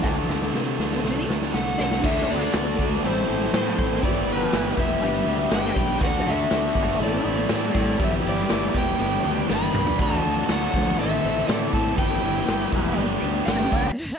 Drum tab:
CC |----------------|x---------------|----------------|----------------|
HH |----------------|----x---x---x---|x---x---x---x---|x---x---x---x---|
SD |o-ooo-ooo-ooo-oo|----o--o----o---|----o-------o---|----o--o----o---|
T2 |----------------|----------------|----------------|----------------|
FT |----------------|----------------|----------------|----------------|
BD |o---------------|o-----o-------o-|o-----o-------o-|o-----o-------o-|

CC |----------------|x---------------|----------------|
HH |x---x---x-------|x---x---x---x---|x---x---x---x---|
SD |----o-------o---|----o--o----o---|----o-------o---|
T2 |--------------o-|----------------|----------------|
FT |---------------o|----------------|----------------|
BD |o-----o---------|o-----o-------o-|o-----o-------o-|